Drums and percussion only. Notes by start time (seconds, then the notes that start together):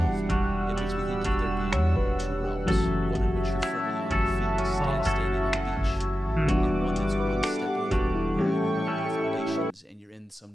0.29 kick, closed hi-hat
0.78 closed hi-hat
1.24 kick, closed hi-hat
1.73 finger snap, closed hi-hat
1.96 kick
2.20 closed hi-hat
2.68 kick, closed hi-hat
3.15 kick, closed hi-hat
3.62 finger snap, closed hi-hat
4.10 kick, closed hi-hat
4.58 closed hi-hat
5.05 closed hi-hat
5.53 finger snap, closed hi-hat
5.77 kick
6.01 closed hi-hat
6.49 kick, closed hi-hat
6.96 closed hi-hat
7.43 finger snap, closed hi-hat
7.91 kick, closed hi-hat